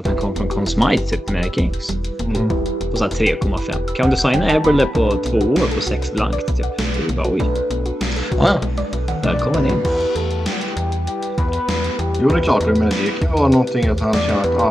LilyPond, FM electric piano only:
\new Staff \with { instrumentName = "FM electric piano" } { \time 4/4 \key e \minor \tempo 4 = 98 << { r1 | r2 r8 fis''8 g''16 a''16 b''8 | r1 | r1 |
r1 | r1 | } \\ { <e' g' b'>1 | <e' g' b'>1 | <d' a' b'>1 | <d' a' b'>1 |
<e' g' b'>1 | <e' g' b'>2.~ <e' g' b'>8 <e' g' b'>8 | } >> }